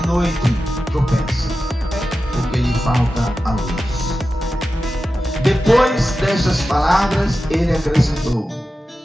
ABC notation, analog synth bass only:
X:1
M:4/4
L:1/16
Q:1/4=144
K:Fblyd
V:1 name="Analog synth bass" clef=bass
z =E,,, E,,, E,,, z E,,, E,,, E,,, z E,,, E,,, E,,, z E,,, E,,, E,,, | z =E,,, =B,,, E,,, z E,,, E,,, E,,, z E,,, E,,, E,,, z A,,, A,,, A,,, | z =E,,, E,,, E,,, z E,,, E,,, E,,, z E,,, E,,, E,,, z E,,, E,,, E,,, | z =E,,, =B,,, E,,, z E,,, E,,, E,,, z E,,, G,,, E,,, z B,,, B,,, B,,, |
z E,,, E,,, E,,, z E,,, E,,, E,,, z E,,, E,,, E,,, z E,,, E,,, E,,, |]